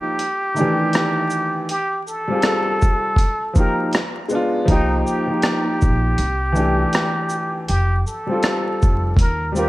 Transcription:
Already playing: upright piano F3 A#3 D#4 G4 A4, muted trumpet G4
0.19 closed hi-hat
0.54 upright piano D#3 A3, shaker
0.59 upright piano E3 D4 G4
0.93 cross-stick, closed hi-hat
1.30 shaker
1.69 muted trumpet G4, closed hi-hat
2.07 muted trumpet A4, shaker
2.28 upright piano G3 C4 F4
2.34 upright piano G#4
2.41 upright piano A4, cross-stick, closed hi-hat
2.82 kick, shaker
3.16 kick, closed hi-hat
3.53 upright piano F3 A#3 D#4, muted trumpet A#4, kick, shaker
3.60 upright piano G4
3.93 cross-stick, closed hi-hat
4.28 upright piano G#3 B3, shaker
4.33 upright piano D4 F4
4.65 upright bass C2, upright piano F3 A#3, muted trumpet D#4, kick, closed hi-hat
4.70 upright piano D#4 G4
5.06 muted trumpet G4, shaker
5.27 upright piano F3 A#3
5.31 upright piano D#4 G4
5.42 cross-stick, closed hi-hat
5.81 upright bass A#1, kick, shaker
6.18 upright bass C2, closed hi-hat
6.53 upright piano E3 A3, shaker
6.57 upright piano D4 G4
6.93 cross-stick, closed hi-hat
7.29 shaker
7.68 upright bass F1, muted trumpet G4, closed hi-hat
8.07 muted trumpet A4, shaker
8.27 upright piano G3 C4
8.31 upright piano F4 A4
8.43 cross-stick, closed hi-hat
8.82 upright bass F1, kick, shaker
9.17 upright bass D#2, muted trumpet A#4, kick, closed hi-hat
9.52 upright piano G3 C4, shaker
9.56 upright piano F4 A#4, muted trumpet G4

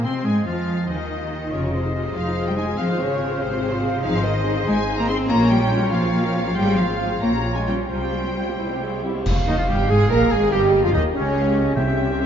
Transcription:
Already playing: flute section C5
0.03 double bass section C3, clarinet C4, viola section C4, french horn section C4, cello section C4, oboe C4, violin section C6
0.24 double bass section G#2, viola section G#3, french horn section G#3, clarinet G#3, cello section G#3, oboe G#4, flute section D#5, violin section G#5
0.46 double bass section F2, viola section F3, french horn section F3, clarinet F3, cello section F3, oboe F4, violin section F5
0.88 double bass section D#2, viola section D#3, cello section D#3, clarinet D#3, french horn section D#3, oboe D#4, violin section D#5, flute section G#5
1.10 flute section F5
1.31 flute section D#5
1.52 double bass section F1, cello section C#3, viola section F4 G#4, clarinet G#4, violin section C#5, oboe D#5
1.63 viola section D#4 F4
1.73 cello section C3, viola section F4 G#4, violin section C5
1.84 viola section D#4 F4
1.94 french horn section D#4 G#4, viola section F4 G#4
2.05 viola section D#4 F4
2.15 double bass section F1, cello section F3, viola section F4 G#4, flute section C5, violin section F5
2.25 viola section D#4 F4
2.36 viola section F4 G#4
2.46 cello section G3, viola section D#4 F4, violin section G5
2.57 cello section G#3, french horn section D#4 G#4, viola section F4 G#4, violin section G#5
2.67 viola section D#4 F4
2.77 double bass section G#1, cello section F3, viola section C4 G#4, flute section C5, oboe F5, violin section F5
2.88 viola section F4 C5
2.98 cello section C#3, viola section C4 G#4, violin section C#5
3.08 viola section F4 C5
3.18 viola section C4 G#4, french horn section F4 G#4
3.30 viola section F4 C5
3.40 double bass section G#1, cello section C3, viola section C4 G#4, violin section C5, flute section F5
3.51 viola section F4 C5
3.61 viola section C4 G#4
3.71 viola section F4 C5
3.81 viola section C4 G#4, french horn section F4 G#4
3.92 viola section F4 C5
4.02 double bass section G#1, cello section F3, viola section D#4 G#4, clarinet G#4, oboe C5, flute section D#5, violin section F5
4.14 viola section C4 C5
4.24 cello section D#3, viola section D#4 G#4, violin section D#5
4.35 viola section C4 C5
4.43 french horn section C4 G#4, viola section D#4 G#4
4.56 viola section C4 C5
4.66 double bass section G#1, cello section G#3, viola section D#4 G#4, violin section G#5
4.77 viola section C4 C5
4.87 viola section D#4 G#4
4.98 cello section A#3, viola section C4 C5, violin section A#5
5.08 french horn section C4 G#4, cello section C4, viola section D#4 G#4, violin section C6
5.19 viola section C4 C5
5.28 double bass section A#1, viola section A#3 F4, cello section A#3, clarinet F4, oboe C#5, flute section C#5, violin section A#5
5.40 viola section C#4 A#4
5.50 cello section G3, viola section A#3 F4, violin section G5
5.61 viola section C#4 A#4
5.71 viola section A#3 F4, french horn section C#4 F4
5.82 viola section C#4 A#4
5.92 double bass section A#1, cello section F3, viola section A#3 F4, flute section C5, violin section F5
6.03 viola section C#4 A#4
6.13 viola section A#3 F4, flute section A#4
6.23 viola section C#4 A#4
6.34 viola section A#3 F4, french horn section C#4 F4, flute section F5
6.45 viola section C#4 A#4
6.55 double bass section G#1, cello section G3, viola section G#3 F4, oboe C5, violin section G5
6.66 viola section C4 G#4
6.76 cello section F3, viola section G#3 F4, violin section F5
6.87 viola section C4 G#4
6.99 viola section G#3 F4, french horn section C4 F4
7.10 viola section C4 G#4
7.21 double bass section A#1, viola section A#3 F4, cello section A#3, flute section C#5, oboe C#5, violin section A#5
7.32 viola section C#4 G4
7.43 viola section A#3 F4
7.54 cello section G#3, viola section C#4 G4, violin section G#5
7.65 cello section G3, viola section A#3 F4, french horn section C#4 F4, violin section G5
7.77 viola section C#4 G4
7.89 double bass section C2, viola section G3 F4, cello section G3, clarinet F4, flute section C5, oboe C5, violin section G5
8.01 viola section C4 G4
8.13 viola section G3 F4
8.24 viola section C4 G4
8.36 viola section G3 F4, french horn section C4 F4
8.48 viola section C4 G4
8.58 double bass section C2, viola section G3 E4, clarinet E4
8.71 viola section C4 G4
8.81 viola section G3 E4, clarinet G#4
8.93 viola section C4 G4
9.04 viola section G3 E4, french horn section C4 E4, clarinet G4
9.16 viola section C4 G4
9.25 timpani F2, flute section F5, concert bass drum, crash
9.47 double bass section D#2, cello section D#2, viola section D#3, french horn section D#4, oboe D#4, violin section D#4 D#5, clarinet D#4
9.58 cello section F2, viola section F3, oboe F4, clarinet F4, violin section F4 F5, french horn section F4
9.68 double bass section G1, cello section G2, viola section G3, clarinet G4, french horn section G4, oboe G4, violin section G4 G5
9.89 double bass section G#1, cello section G#2, viola section G#3, clarinet G#4, french horn section G#4, oboe G#4, violin section G#4 G#5
10.09 double bass section A#1, cello section A#2, viola section A#3, clarinet A#4, french horn section A#4, violin section A#4 A#5, oboe A#4
10.31 double bass section G#1, cello section G#2, viola section G#3, french horn section G#4, oboe G#4, clarinet G#4, violin section G#4 G#5
10.51 double bass section G1, cello section G2, viola section G3, clarinet G4, french horn section G4, violin section G4 G5, oboe G4, flute section D#5
10.83 cello section F2, viola section F3, clarinet F4, french horn section F4, violin section F4 F5, oboe F4
10.92 double bass section D#2, cello section D#2, viola section D#3, clarinet D#4, french horn section D#4, violin section D#4 D#5, oboe D#4
11.14 double bass section C#2, cello section C#2, viola section C#3, clarinet C#4, french horn section C#4, violin section C#4 C#5, oboe C#4, flute section C#5
11.36 flute section F5
11.56 flute section D#5
11.75 double bass section C2, timpani C3, cello section C3, viola section C4 G4, clarinet E5, flute section E5, violin section E5, oboe G5

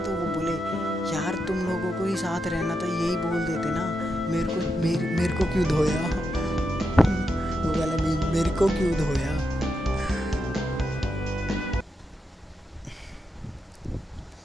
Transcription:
Already playing: grand piano G2 G3 D4 E4 B4, oboe E5
0.26 grand piano G3 D4 E4 B4
0.72 grand piano G3 D4 E4 B4
1.19 grand piano G3 D4 E4 B4, oboe B4
1.44 oboe C5
1.66 grand piano A2 A3 C4 E4 C5, oboe C5
1.92 oboe E5
2.12 grand piano A3 C4 E4 C5, oboe C5
2.60 grand piano A3 C4 E4 G4, oboe D5
3.07 grand piano A3 C4 E4 C5, oboe E5
3.31 oboe F#5
3.48 oboe F#5
3.53 grand piano A2 A3 C4 E4 C5, oboe E5
4.00 grand piano A3 C4 E4 C5
4.47 grand piano A3 C4 E4 C5, snare
4.60 snare
4.83 high tom
4.94 grand piano A3 C4 E4 F#4, oboe A4, mid tom
5.18 oboe B4, floor tom
5.29 floor tom
5.40 analog synth bass E1, clean electric guitar E2 B2 G3 B3 D4 E4, grand piano E3 G3 D4 E4 B4, oboe B4, kick, closed hi-hat, shaker
5.53 closed hi-hat, shaker
5.64 clean electric guitar G3 B3 D4 E4, oboe D5, closed hi-hat, shaker
5.76 closed hi-hat, shaker
5.87 clean electric guitar E2 B2 G3 B3 D4 E4, grand piano G3 D4 E4 B4, oboe B4, snare, clap, shaker
5.99 closed hi-hat, shaker
6.11 analog synth bass E1, clean electric guitar G3 B3 D4 E4, oboe C5, kick, closed hi-hat, shaker
6.23 closed hi-hat, shaker
6.34 analog synth bass E1, grand piano G3 D4 E4 B4, clean electric guitar G3 B3 D4 E4, oboe D5, kick, closed hi-hat, shaker
6.46 closed hi-hat, shaker
6.57 analog synth bass F#1, clean electric guitar G3 B3 D4 E4, kick, closed hi-hat, shaker
6.69 closed hi-hat, shaker
6.80 analog synth bass E1, clean electric guitar E2 B2 G3 B3 D4 E4, grand piano G3 D4 E4 B4, oboe E5, snare, clap, shaker
6.92 closed hi-hat, shaker
7.04 analog synth bass E1, clean electric guitar G3 B3 D4 E4, oboe F#5, kick, open hi-hat, shaker
7.16 closed hi-hat, shaker
7.27 analog synth bass E1, clean electric guitar E2 B2 G3 B3 D4 E4, grand piano E3 G3 D4 E4 B4, oboe E5, kick, closed hi-hat, shaker
7.39 shaker
7.51 clean electric guitar G3 B3 D4 E4, closed hi-hat, shaker
7.63 closed hi-hat, shaker
7.74 clean electric guitar E2 B2 G3 B3 D4 E4, grand piano G3 D4 E4 B4, snare, clap, shaker
7.87 shaker
7.98 analog synth bass E1, clean electric guitar G3 B3 D4 E4, kick, closed hi-hat, shaker
8.10 closed hi-hat, shaker
8.21 analog synth bass E1, grand piano G3 D4 E4 B4, clean electric guitar G3 B3 D4 E4, kick, closed hi-hat, shaker
8.33 closed hi-hat, shaker
8.44 analog synth bass F#1, clean electric guitar G3 B3 D4 E4, kick, closed hi-hat, shaker
8.56 closed hi-hat, shaker
8.68 analog synth bass E1, clean electric guitar E2 B2 G3 B3 D4 E4, grand piano G3 D4 E4 B4, oboe A4, snare, clap, shaker
8.79 closed hi-hat, shaker
8.91 analog synth bass E1, clean electric guitar G3 B3 D4 E4, oboe B4, open hi-hat, shaker
9.04 closed hi-hat, shaker
9.15 analog synth bass C2, clean electric guitar C3 G3 C4 D4 G4, grand piano C3 G3 C4 D4 C5, oboe B4, kick, closed hi-hat, shaker
9.27 shaker
9.38 clean electric guitar C4 D4 G4, oboe C5, closed hi-hat, shaker
9.50 closed hi-hat, shaker
9.62 clean electric guitar C3 G3 C4 D4 G4, grand piano G3 C4 D4 C5, oboe D5, snare, clap, shaker
9.74 shaker
9.86 analog synth bass C2, clean electric guitar C4 D4 G4, kick, closed hi-hat, shaker
9.97 closed hi-hat, shaker
10.09 analog synth bass C2, clean electric guitar G3 C4 D4 G4, grand piano G3 C4 D4 A4, oboe C5, kick, closed hi-hat, shaker
10.20 shaker
10.32 analog synth bass B1, clean electric guitar C4 D4 G4, kick, closed hi-hat, shaker
10.43 closed hi-hat, shaker
10.55 analog synth bass C2, clean electric guitar C3 G3 C4 D4 G4, grand piano G3 C4 D4 B4, oboe C5, snare, clap, shaker
10.66 shaker
10.79 analog synth bass C2, clean electric guitar C4 D4 G4, oboe B4, kick, open hi-hat, shaker
10.90 closed hi-hat, shaker
11.03 analog synth bass G1, grand piano G2 G3 D4 F#4 B4, clean electric guitar G3 B3 D4 F#4, kick, closed hi-hat, shaker
11.14 shaker
11.25 clean electric guitar B3 D4 F#4, closed hi-hat, shaker
11.38 closed hi-hat, shaker
11.49 clean electric guitar G3 B3 D4 F#4, grand piano G3 D4 F#4 B4, snare, clap, shaker
11.61 closed hi-hat, shaker
11.72 analog synth bass G1, clean electric guitar B3 D4 F#4, kick, closed hi-hat, shaker

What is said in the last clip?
तो वो बोले, यार, तुम लोगों को ही साथ रहना था, यही बोल देते ना। मेरे को, मेरे मेरे को क्यों धोया? वो वाला मी मेरे को क्यों धोया?